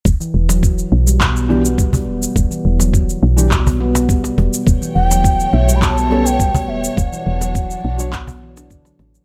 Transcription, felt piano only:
X:1
M:4/4
L:1/16
Q:1/4=104
K:Edor
V:1 name="Felt piano"
z8 z2 [E,DG] z4 z | z6 z [E,DG] z8 | z8 z2 [G,CA] z4 z | z6 z [F,Dc] z8 |]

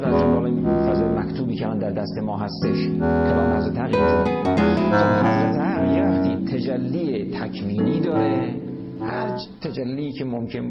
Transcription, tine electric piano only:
X:1
M:4/4
L:1/8
Q:"Swing 16ths" 1/4=93
K:E
V:1 name="Tine electric piano"
[E,G,B,CF]8 | [E,G,B,CF]6 [=F,G,B,=DE]2 | [F,A,B,CE]8 | [F,B,CDEA]8 |]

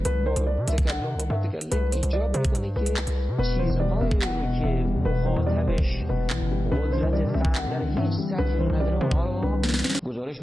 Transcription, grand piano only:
X:1
M:4/4
L:1/8
Q:1/4=144
K:Clyd
V:1 name="Grand piano"
B c d e f2 e z | B z d c2 B3 | B c d e f2 e z | B c d c2 B3 |
B c d e f2 e z | B c d c2 B3 |]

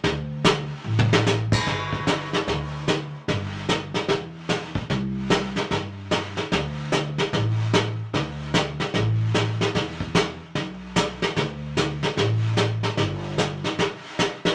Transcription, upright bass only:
X:1
M:4/4
L:1/8
Q:"Swing" 1/4=149
K:Dmix
V:1 name="Upright bass" clef=bass
D,,4 A,,,4 | G,,,4 D,,4 | G,,,4 E,,4 | C,,4 G,,4 |
D,,4 A,,,4 | D,,4 A,,,4 | E,,4 B,,,4 | D,,4 A,,,4 |
G,,,4 z4 |]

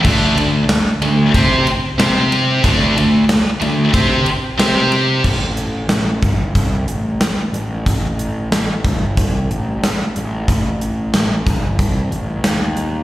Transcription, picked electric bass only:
X:1
M:4/4
L:1/8
Q:1/4=92
K:Glyd
V:1 name="Picked electric bass" clef=bass
D,, D,, z D,, =C, z C,2 | D,, D,, z D,, =C, z C,2 | A,,,2 A,,, G,,, =C,, A,,, z A,,, | A,,,2 A,,, G,,, =C,, A,,, z A,,, |
A,,,2 A,,, G,,, =C,, A,,, ^D,,2 |]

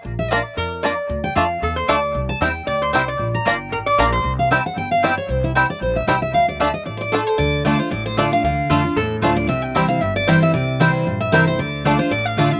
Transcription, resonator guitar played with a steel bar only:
X:1
M:4/4
L:1/16
Q:"Swing" 1/4=229
K:Dm
V:1 name="Resonator guitar played with a steel bar"
z8 B4 d4- | d z6 z A2 c2 d4- | d z6 z d2 c2 c2 d2- | d z6 z B2 d2 B2 c2- |
c z12 z3 | z16 | z16 | z16 |
z4 F4 A3 z4 z | z16 | z16 | z16 |]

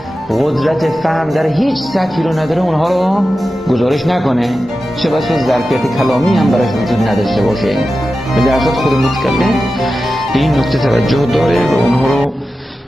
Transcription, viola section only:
X:1
M:3/4
L:1/8
Q:1/4=118
K:Bb
V:1 name="Viola section"
G, G, G, G, G, G, | E,4 E,2 | F,4- F, z | D D D D D D |
F F F F D D | E E E E E E | G G G G E E | D D D D G G |]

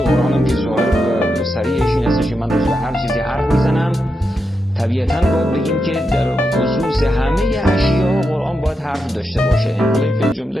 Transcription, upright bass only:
X:1
M:4/4
L:1/8
Q:"Swing" 1/4=140
K:F
V:1 name="Upright bass" clef=bass
C,,2 _E,,2 F,,4 | B,,,2 A,,,2 F,,,3 _D,, | C,,2- (3C,, E,, G,, G,,3 E,, | F,,4 C,,3 z |
G,,,2- (3G,,, D,, G,, C,,4 | F,,3 C, A,,4 |]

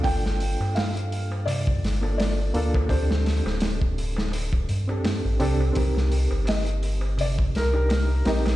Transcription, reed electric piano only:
X:1
M:4/4
L:1/16
Q:"Swing 16ths" 1/4=84
K:Gm
V:1 name="Reed electric piano"
[B,DFA]8- [B,DFA]3 [B,DFA]3 [B,DFA]2 | [CDGA]8- [CDGA]3 [CDGA]3 [CDGA]2 | [CEGB]8- [CEGB]3 [DEGB]3 [CEGB]2 |]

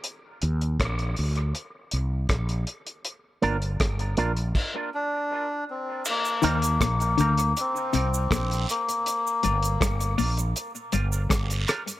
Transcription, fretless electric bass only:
X:1
M:4/4
L:1/8
Q:1/4=80
K:Eb
V:1 name="Fretless electric bass" clef=bass
z E,, B,,, D,, z C,, B,,, z | z G,,, G,,, B,,, z4 | z E,, B,,, D,, z C,, B,,, z | z G,,, G,,, B,,, z G,,, G,,, z |]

